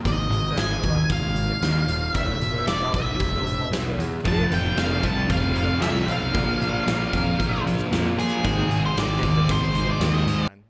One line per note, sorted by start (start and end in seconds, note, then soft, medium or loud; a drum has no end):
0.05 0.25 G#1 medium
0.05 0.60 D#5 medium
0.05 kick medium
0.05 closed hi-hat medium
0.30 0.50 G#1 medium
0.30 closed hi-hat medium
0.56 0.76 G#1 medium
0.56 1.12 G#5 loud
0.56 snare loud
0.56 closed hi-hat medium
0.83 1.04 D#2 medium
0.83 kick medium
0.83 closed hi-hat medium
1.09 1.50 G#1 medium
1.09 2.12 F5 medium
1.09 kick loud
1.09 closed hi-hat medium
1.36 closed hi-hat medium
1.61 1.82 D#2 medium
1.61 snare medium
1.61 closed hi-hat medium
1.87 2.08 D#1 medium
1.87 closed hi-hat medium
2.14 2.35 E1 medium
2.14 2.67 E5 medium
2.14 kick medium
2.14 closed hi-hat medium
2.40 2.60 E1 medium
2.40 closed hi-hat medium
2.67 2.87 E1 medium
2.67 2.94 D5 medium
2.67 snare loud
2.67 closed hi-hat medium
2.94 3.14 B1 medium
2.94 3.69 E5 medium
2.94 kick medium
2.94 closed hi-hat medium
3.20 3.61 E1 medium
3.20 kick loud
3.20 closed hi-hat medium
3.47 closed hi-hat medium
3.71 3.92 B1 medium
3.71 snare loud
3.71 closed hi-hat medium
3.98 4.18 E2 medium
3.98 closed hi-hat medium
4.24 4.46 F1 medium
4.24 4.50 F2 medium
4.24 4.51 C3 medium
4.24 4.52 F3 medium
4.24 4.53 A5 loud
4.24 kick loud
4.24 closed hi-hat medium
4.51 4.72 F1 medium
4.51 4.76 F2 medium
4.51 4.76 C3 medium
4.51 4.78 F3 loud
4.51 4.77 G5 medium
4.51 closed hi-hat medium
4.77 4.98 F1 medium
4.77 5.02 F2 medium
4.77 5.03 C3 medium
4.77 5.04 F3 medium
4.77 5.05 F5 medium
4.77 snare loud
4.77 closed hi-hat medium
5.03 5.24 C2 medium
5.03 5.27 F2 medium
5.03 5.28 C3 medium
5.03 5.28 F3 medium
5.03 5.31 A5 medium
5.03 kick medium
5.03 closed hi-hat medium
5.28 5.70 F1 medium
5.28 5.52 F2 medium
5.28 5.53 C3 medium
5.28 5.54 F3 medium
5.28 5.56 F5 medium
5.28 kick loud
5.28 closed hi-hat medium
5.53 5.78 F2 medium
5.53 5.79 C3 medium
5.53 5.80 F3 medium
5.53 5.82 F5 medium
5.53 closed hi-hat medium
5.79 6.02 C2 medium
5.79 6.06 F2 medium
5.79 6.06 C3 medium
5.79 6.07 F3 medium
5.79 6.09 E5 medium
5.79 snare loud
5.79 closed hi-hat medium
6.07 6.28 B1 medium
6.07 6.32 F2 medium
6.07 6.32 C3 medium
6.07 6.33 F3 medium
6.07 7.62 F5 medium
6.07 closed hi-hat medium
6.32 6.55 A#1 medium
6.32 6.58 A#2 medium
6.32 6.59 F3 loud
6.32 6.59 A#3 loud
6.32 kick loud
6.32 closed hi-hat medium
6.59 6.81 A#1 medium
6.59 6.85 A#2 medium
6.59 6.85 F3 medium
6.59 6.86 A#3 medium
6.59 closed hi-hat medium
6.86 7.07 A#1 medium
6.86 7.11 A#2 medium
6.86 7.12 F3 medium
6.86 7.12 A#3 medium
6.86 snare loud
6.86 closed hi-hat medium
7.12 7.33 F2 medium
7.12 7.37 A#2 medium
7.12 7.37 F3 medium
7.12 7.38 A#3 medium
7.12 kick medium
7.12 closed hi-hat medium
7.38 7.80 A#1 medium
7.38 7.64 A#2 medium
7.38 7.65 F3 medium
7.38 7.65 A#3 loud
7.38 kick loud
7.38 closed hi-hat medium
7.66 7.91 A#2 medium
7.66 7.91 F3 medium
7.66 7.92 A#3 medium
7.66 closed hi-hat medium
7.92 8.12 F2 medium
7.92 8.16 A#2 medium
7.92 8.17 F3 medium
7.92 8.17 A#3 medium
7.92 snare medium
7.92 closed hi-hat medium
8.17 8.38 A#2 medium
8.17 8.42 A#2 medium
8.17 8.43 F3 medium
8.17 8.43 A#3 medium
8.17 8.80 G#4 medium
8.17 closed hi-hat medium
8.44 8.65 G#1 medium
8.44 8.68 G#2 medium
8.44 8.69 D#3 loud
8.44 8.70 G#3 medium
8.44 kick loud
8.44 closed hi-hat medium
8.69 8.90 G#1 medium
8.69 8.94 G#2 medium
8.69 8.96 D#3 medium
8.69 8.96 G#3 medium
8.69 closed hi-hat medium
8.86 8.97 C5 medium
8.96 9.17 G#1 medium
8.96 9.21 G#2 medium
8.96 9.22 D#3 medium
8.96 9.23 G#3 medium
8.96 9.51 D5 medium
8.96 snare loud
8.96 closed hi-hat medium
9.22 9.43 D#2 medium
9.22 9.47 G#2 medium
9.22 9.48 D#3 medium
9.22 9.49 G#3 medium
9.22 kick medium
9.22 closed hi-hat medium
9.48 9.90 G#1 medium
9.48 9.73 G#2 medium
9.48 9.74 D#3 medium
9.48 9.74 G#3 loud
9.48 9.90 C5 medium
9.48 kick loud
9.48 closed hi-hat loud
9.74 9.99 G#2 medium
9.74 9.99 D#3 medium
9.74 10.01 G#3 medium
9.74 closed hi-hat medium
9.90 10.03 D5 loud
10.00 10.21 D#2 medium
10.00 10.25 G#2 medium
10.00 10.26 D#3 medium
10.00 10.27 G#3 medium
10.00 snare loud
10.00 closed hi-hat medium
10.04 10.42 D#5 loud
10.26 10.47 G#2 medium
10.26 10.48 G#2 medium
10.26 10.48 D#3 medium
10.26 10.48 G#3 medium
10.26 closed hi-hat medium
10.42 10.48 D5 loud